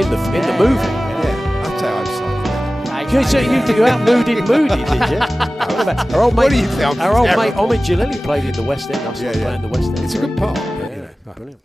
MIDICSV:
0, 0, Header, 1, 8, 480
1, 0, Start_track
1, 0, Tempo, 810811
1, 13, Time_signature, 4, 2, 24, 8
1, 6439, End_track
2, 0, Start_track
2, 0, Title_t, "String section"
2, 0, Program_c, 0, 48
2, 6, Note_on_c, 0, 71, 73
2, 9, Note_on_c, 0, 74, 72
2, 9, Note_on_c, 0, 79, 81
2, 1905, Note_off_c, 0, 71, 0
2, 1906, Note_off_c, 0, 74, 0
2, 1906, Note_off_c, 0, 79, 0
2, 1929, Note_on_c, 0, 69, 75
2, 1929, Note_on_c, 0, 78, 84
2, 1930, Note_on_c, 0, 63, 79
2, 3826, Note_off_c, 0, 63, 0
2, 3826, Note_off_c, 0, 69, 0
2, 3826, Note_off_c, 0, 78, 0
2, 3855, Note_on_c, 0, 67, 66
2, 3856, Note_on_c, 0, 79, 86
2, 5748, Note_off_c, 0, 67, 0
2, 5748, Note_off_c, 0, 79, 0
2, 5762, Note_on_c, 0, 81, 82
2, 5764, Note_on_c, 0, 69, 82
2, 6439, Note_off_c, 0, 69, 0
2, 6439, Note_off_c, 0, 81, 0
2, 6439, End_track
3, 0, Start_track
3, 0, Title_t, "Tenor saxophone"
3, 0, Program_c, 1, 66
3, 30, Note_on_c, 1, 64, 98
3, 752, Note_on_c, 1, 67, 96
3, 761, Note_off_c, 1, 64, 0
3, 988, Note_on_c, 1, 66, 95
3, 997, Note_off_c, 1, 67, 0
3, 1460, Note_off_c, 1, 66, 0
3, 1469, Note_on_c, 1, 62, 90
3, 1706, Note_on_c, 1, 63, 93
3, 1714, Note_off_c, 1, 62, 0
3, 3378, Note_off_c, 1, 63, 0
3, 6439, End_track
4, 0, Start_track
4, 0, Title_t, "Clean electric guitar"
4, 0, Program_c, 2, 27
4, 487, Note_on_c, 2, 59, 64
4, 492, Note_on_c, 2, 62, 69
4, 495, Note_on_c, 2, 66, 81
4, 580, Note_off_c, 2, 59, 0
4, 582, Note_off_c, 2, 62, 0
4, 584, Note_off_c, 2, 66, 0
4, 1443, Note_on_c, 2, 59, 67
4, 1449, Note_on_c, 2, 62, 73
4, 1452, Note_on_c, 2, 66, 85
4, 1538, Note_off_c, 2, 59, 0
4, 1541, Note_off_c, 2, 62, 0
4, 1542, Note_off_c, 2, 66, 0
4, 2404, Note_on_c, 2, 57, 60
4, 2409, Note_on_c, 2, 63, 77
4, 2414, Note_on_c, 2, 67, 72
4, 2498, Note_off_c, 2, 57, 0
4, 2500, Note_off_c, 2, 63, 0
4, 2503, Note_off_c, 2, 67, 0
4, 3368, Note_on_c, 2, 57, 64
4, 3372, Note_on_c, 2, 63, 69
4, 3377, Note_on_c, 2, 67, 73
4, 3460, Note_off_c, 2, 57, 0
4, 3462, Note_off_c, 2, 63, 0
4, 3464, Note_off_c, 2, 67, 0
4, 4327, Note_on_c, 2, 57, 69
4, 4331, Note_on_c, 2, 63, 76
4, 4335, Note_on_c, 2, 67, 78
4, 4419, Note_off_c, 2, 57, 0
4, 4421, Note_off_c, 2, 63, 0
4, 4423, Note_off_c, 2, 67, 0
4, 5287, Note_on_c, 2, 57, 72
4, 5292, Note_on_c, 2, 63, 84
4, 5295, Note_on_c, 2, 67, 82
4, 5379, Note_off_c, 2, 57, 0
4, 5381, Note_off_c, 2, 63, 0
4, 5383, Note_off_c, 2, 67, 0
4, 6245, Note_on_c, 2, 60, 75
4, 6251, Note_on_c, 2, 63, 74
4, 6255, Note_on_c, 2, 69, 80
4, 6337, Note_off_c, 2, 60, 0
4, 6340, Note_off_c, 2, 63, 0
4, 6343, Note_off_c, 2, 69, 0
4, 6439, End_track
5, 0, Start_track
5, 0, Title_t, "Tine electric piano"
5, 0, Program_c, 3, 4
5, 0, Control_c, 3, 64, 127
5, 0, Note_on_c, 3, 47, 60
5, 9, Note_on_c, 3, 55, 59
5, 21, Note_on_c, 3, 59, 56
5, 22, Control_c, 3, 64, 0
5, 105, Control_c, 3, 64, 127
5, 1899, Note_off_c, 3, 47, 0
5, 1906, Note_off_c, 3, 55, 0
5, 1910, Note_on_c, 3, 51, 64
5, 1912, Note_off_c, 3, 59, 0
5, 1923, Note_on_c, 3, 57, 53
5, 1938, Note_on_c, 3, 59, 50
5, 1941, Control_c, 3, 64, 0
5, 1950, Note_on_c, 3, 67, 66
5, 2035, Control_c, 3, 64, 127
5, 3817, Note_off_c, 3, 51, 0
5, 3823, Note_off_c, 3, 57, 0
5, 3830, Note_off_c, 3, 59, 0
5, 3830, Note_on_c, 3, 51, 70
5, 3837, Note_off_c, 3, 67, 0
5, 3843, Note_on_c, 3, 57, 57
5, 3857, Note_on_c, 3, 59, 66
5, 3858, Control_c, 3, 64, 0
5, 3871, Note_on_c, 3, 67, 77
5, 3948, Control_c, 3, 64, 127
5, 5736, Note_off_c, 3, 51, 0
5, 5742, Note_off_c, 3, 57, 0
5, 5749, Note_off_c, 3, 59, 0
5, 5751, Note_on_c, 3, 51, 70
5, 5756, Note_off_c, 3, 67, 0
5, 5766, Note_on_c, 3, 57, 61
5, 5777, Control_c, 3, 64, 0
5, 5779, Note_on_c, 3, 60, 65
5, 5792, Note_on_c, 3, 65, 86
5, 5883, Control_c, 3, 64, 127
5, 6439, Note_off_c, 3, 51, 0
5, 6439, Note_off_c, 3, 57, 0
5, 6439, Note_off_c, 3, 60, 0
5, 6439, Note_off_c, 3, 65, 0
5, 6439, End_track
6, 0, Start_track
6, 0, Title_t, "Fingered electric bass"
6, 0, Program_c, 4, 33
6, 14, Note_on_c, 4, 31, 106
6, 195, Note_off_c, 4, 31, 0
6, 382, Note_on_c, 4, 31, 81
6, 647, Note_off_c, 4, 31, 0
6, 863, Note_on_c, 4, 30, 81
6, 946, Note_off_c, 4, 30, 0
6, 1342, Note_on_c, 4, 31, 85
6, 1425, Note_off_c, 4, 31, 0
6, 1452, Note_on_c, 4, 35, 94
6, 1633, Note_off_c, 4, 35, 0
6, 1822, Note_on_c, 4, 36, 83
6, 1905, Note_off_c, 4, 36, 0
6, 1930, Note_on_c, 4, 35, 91
6, 2029, Note_off_c, 4, 35, 0
6, 2301, Note_on_c, 4, 47, 77
6, 2385, Note_off_c, 4, 47, 0
6, 2893, Note_on_c, 4, 35, 94
6, 3074, Note_off_c, 4, 35, 0
6, 3133, Note_on_c, 4, 39, 80
6, 3230, Note_off_c, 4, 39, 0
6, 3502, Note_on_c, 4, 35, 87
6, 3585, Note_off_c, 4, 35, 0
6, 3616, Note_on_c, 4, 36, 80
6, 3795, Note_off_c, 4, 36, 0
6, 3853, Note_on_c, 4, 35, 98
6, 4033, Note_off_c, 4, 35, 0
6, 4218, Note_on_c, 4, 30, 68
6, 4302, Note_off_c, 4, 30, 0
6, 4573, Note_on_c, 4, 31, 77
6, 4753, Note_off_c, 4, 31, 0
6, 4947, Note_on_c, 4, 30, 74
6, 5126, Note_off_c, 4, 30, 0
6, 5532, Note_on_c, 4, 30, 84
6, 5713, Note_off_c, 4, 30, 0
6, 5772, Note_on_c, 4, 29, 108
6, 5952, Note_off_c, 4, 29, 0
6, 6142, Note_on_c, 4, 36, 78
6, 6224, Note_off_c, 4, 36, 0
6, 6439, End_track
7, 0, Start_track
7, 0, Title_t, "Muted fingered electric bass strokes"
7, 735, Note_on_c, 9, 29, 44
7, 794, Note_off_c, 9, 29, 0
7, 1215, Note_on_c, 9, 29, 39
7, 1275, Note_off_c, 9, 29, 0
7, 2172, Note_on_c, 9, 29, 47
7, 2231, Note_off_c, 9, 29, 0
7, 4466, Note_on_c, 9, 29, 42
7, 4525, Note_off_c, 9, 29, 0
7, 4817, Note_on_c, 9, 29, 47
7, 4876, Note_off_c, 9, 29, 0
7, 6381, Note_on_c, 9, 29, 43
7, 6439, Note_off_c, 9, 29, 0
7, 6439, End_track
8, 0, Start_track
8, 0, Title_t, "Drums"
8, 12, Note_on_c, 9, 36, 90
8, 14, Note_on_c, 9, 42, 69
8, 71, Note_off_c, 9, 36, 0
8, 73, Note_off_c, 9, 42, 0
8, 145, Note_on_c, 9, 42, 51
8, 149, Note_on_c, 9, 63, 70
8, 204, Note_off_c, 9, 42, 0
8, 208, Note_off_c, 9, 63, 0
8, 252, Note_on_c, 9, 63, 43
8, 254, Note_on_c, 9, 42, 56
8, 311, Note_off_c, 9, 63, 0
8, 314, Note_off_c, 9, 42, 0
8, 379, Note_on_c, 9, 36, 83
8, 439, Note_off_c, 9, 36, 0
8, 488, Note_on_c, 9, 62, 35
8, 494, Note_on_c, 9, 38, 91
8, 494, Note_on_c, 9, 42, 95
8, 547, Note_off_c, 9, 62, 0
8, 553, Note_off_c, 9, 38, 0
8, 554, Note_off_c, 9, 42, 0
8, 726, Note_on_c, 9, 46, 42
8, 726, Note_on_c, 9, 62, 32
8, 726, Note_on_c, 9, 64, 73
8, 733, Note_on_c, 9, 36, 84
8, 785, Note_off_c, 9, 46, 0
8, 785, Note_off_c, 9, 62, 0
8, 785, Note_off_c, 9, 64, 0
8, 792, Note_off_c, 9, 36, 0
8, 861, Note_on_c, 9, 36, 80
8, 921, Note_off_c, 9, 36, 0
8, 970, Note_on_c, 9, 62, 34
8, 975, Note_on_c, 9, 42, 71
8, 1030, Note_off_c, 9, 62, 0
8, 1034, Note_off_c, 9, 42, 0
8, 1217, Note_on_c, 9, 42, 70
8, 1277, Note_off_c, 9, 42, 0
8, 1446, Note_on_c, 9, 62, 27
8, 1446, Note_on_c, 9, 63, 60
8, 1452, Note_on_c, 9, 38, 100
8, 1456, Note_on_c, 9, 42, 83
8, 1506, Note_off_c, 9, 62, 0
8, 1506, Note_off_c, 9, 63, 0
8, 1511, Note_off_c, 9, 38, 0
8, 1515, Note_off_c, 9, 42, 0
8, 1684, Note_on_c, 9, 62, 30
8, 1684, Note_on_c, 9, 63, 64
8, 1684, Note_on_c, 9, 64, 58
8, 1692, Note_on_c, 9, 42, 63
8, 1743, Note_off_c, 9, 62, 0
8, 1743, Note_off_c, 9, 63, 0
8, 1743, Note_off_c, 9, 64, 0
8, 1751, Note_off_c, 9, 42, 0
8, 1921, Note_on_c, 9, 62, 27
8, 1921, Note_on_c, 9, 64, 61
8, 1929, Note_on_c, 9, 36, 94
8, 1929, Note_on_c, 9, 42, 73
8, 1980, Note_off_c, 9, 62, 0
8, 1980, Note_off_c, 9, 64, 0
8, 1988, Note_off_c, 9, 36, 0
8, 1989, Note_off_c, 9, 42, 0
8, 2058, Note_on_c, 9, 63, 70
8, 2117, Note_off_c, 9, 63, 0
8, 2165, Note_on_c, 9, 63, 46
8, 2169, Note_on_c, 9, 42, 59
8, 2224, Note_off_c, 9, 63, 0
8, 2229, Note_off_c, 9, 42, 0
8, 2299, Note_on_c, 9, 38, 31
8, 2358, Note_off_c, 9, 38, 0
8, 2403, Note_on_c, 9, 62, 35
8, 2410, Note_on_c, 9, 38, 98
8, 2411, Note_on_c, 9, 42, 92
8, 2462, Note_off_c, 9, 62, 0
8, 2469, Note_off_c, 9, 38, 0
8, 2470, Note_off_c, 9, 42, 0
8, 2640, Note_on_c, 9, 62, 33
8, 2640, Note_on_c, 9, 64, 66
8, 2641, Note_on_c, 9, 42, 64
8, 2699, Note_off_c, 9, 62, 0
8, 2699, Note_off_c, 9, 64, 0
8, 2701, Note_off_c, 9, 42, 0
8, 2778, Note_on_c, 9, 42, 43
8, 2780, Note_on_c, 9, 36, 91
8, 2837, Note_off_c, 9, 42, 0
8, 2839, Note_off_c, 9, 36, 0
8, 2890, Note_on_c, 9, 36, 80
8, 2892, Note_on_c, 9, 42, 71
8, 2949, Note_off_c, 9, 36, 0
8, 2952, Note_off_c, 9, 42, 0
8, 3137, Note_on_c, 9, 42, 70
8, 3196, Note_off_c, 9, 42, 0
8, 3368, Note_on_c, 9, 63, 65
8, 3373, Note_on_c, 9, 38, 98
8, 3377, Note_on_c, 9, 42, 89
8, 3427, Note_off_c, 9, 63, 0
8, 3432, Note_off_c, 9, 38, 0
8, 3436, Note_off_c, 9, 42, 0
8, 3607, Note_on_c, 9, 63, 63
8, 3607, Note_on_c, 9, 64, 59
8, 3611, Note_on_c, 9, 46, 44
8, 3666, Note_off_c, 9, 63, 0
8, 3666, Note_off_c, 9, 64, 0
8, 3671, Note_off_c, 9, 46, 0
8, 3738, Note_on_c, 9, 36, 90
8, 3797, Note_off_c, 9, 36, 0
8, 3842, Note_on_c, 9, 62, 29
8, 3842, Note_on_c, 9, 64, 60
8, 3849, Note_on_c, 9, 42, 68
8, 3850, Note_on_c, 9, 36, 87
8, 3850, Note_on_c, 9, 49, 68
8, 3901, Note_off_c, 9, 62, 0
8, 3901, Note_off_c, 9, 64, 0
8, 3909, Note_off_c, 9, 36, 0
8, 3909, Note_off_c, 9, 42, 0
8, 3910, Note_off_c, 9, 49, 0
8, 3979, Note_on_c, 9, 42, 47
8, 3982, Note_on_c, 9, 63, 69
8, 4038, Note_off_c, 9, 42, 0
8, 4041, Note_off_c, 9, 63, 0
8, 4088, Note_on_c, 9, 62, 30
8, 4092, Note_on_c, 9, 42, 50
8, 4147, Note_off_c, 9, 62, 0
8, 4151, Note_off_c, 9, 42, 0
8, 4217, Note_on_c, 9, 36, 79
8, 4276, Note_off_c, 9, 36, 0
8, 4329, Note_on_c, 9, 38, 109
8, 4330, Note_on_c, 9, 42, 81
8, 4389, Note_off_c, 9, 38, 0
8, 4389, Note_off_c, 9, 42, 0
8, 4560, Note_on_c, 9, 46, 46
8, 4563, Note_on_c, 9, 64, 69
8, 4570, Note_on_c, 9, 36, 86
8, 4620, Note_off_c, 9, 46, 0
8, 4622, Note_off_c, 9, 64, 0
8, 4629, Note_off_c, 9, 36, 0
8, 4699, Note_on_c, 9, 36, 83
8, 4758, Note_off_c, 9, 36, 0
8, 4807, Note_on_c, 9, 62, 32
8, 4810, Note_on_c, 9, 42, 77
8, 4867, Note_off_c, 9, 62, 0
8, 4870, Note_off_c, 9, 42, 0
8, 5052, Note_on_c, 9, 62, 30
8, 5056, Note_on_c, 9, 42, 67
8, 5111, Note_off_c, 9, 62, 0
8, 5115, Note_off_c, 9, 42, 0
8, 5289, Note_on_c, 9, 38, 106
8, 5290, Note_on_c, 9, 63, 64
8, 5293, Note_on_c, 9, 42, 85
8, 5348, Note_off_c, 9, 38, 0
8, 5349, Note_off_c, 9, 63, 0
8, 5352, Note_off_c, 9, 42, 0
8, 5527, Note_on_c, 9, 42, 68
8, 5530, Note_on_c, 9, 63, 66
8, 5530, Note_on_c, 9, 64, 65
8, 5586, Note_off_c, 9, 42, 0
8, 5589, Note_off_c, 9, 63, 0
8, 5589, Note_off_c, 9, 64, 0
8, 5764, Note_on_c, 9, 62, 29
8, 5764, Note_on_c, 9, 64, 64
8, 5767, Note_on_c, 9, 42, 73
8, 5768, Note_on_c, 9, 36, 87
8, 5823, Note_off_c, 9, 62, 0
8, 5823, Note_off_c, 9, 64, 0
8, 5826, Note_off_c, 9, 42, 0
8, 5828, Note_off_c, 9, 36, 0
8, 5899, Note_on_c, 9, 42, 52
8, 5900, Note_on_c, 9, 63, 76
8, 5958, Note_off_c, 9, 42, 0
8, 5959, Note_off_c, 9, 63, 0
8, 6010, Note_on_c, 9, 42, 59
8, 6069, Note_off_c, 9, 42, 0
8, 6241, Note_on_c, 9, 62, 33
8, 6251, Note_on_c, 9, 38, 105
8, 6251, Note_on_c, 9, 42, 91
8, 6300, Note_off_c, 9, 62, 0
8, 6310, Note_off_c, 9, 38, 0
8, 6310, Note_off_c, 9, 42, 0
8, 6439, End_track
0, 0, End_of_file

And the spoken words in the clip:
In the in the movie, yeah. Yeah. yeah, I'd say I was slightly better. Yeah, I, You, so you, you out mooded Moody, did you? what about our old What mate? do you think? Our old mate. Omid Djalili played in the West End. I saw Yeah, him yeah. play in the West End. It's a Very good part, but Yeah, you know, no, brilliant.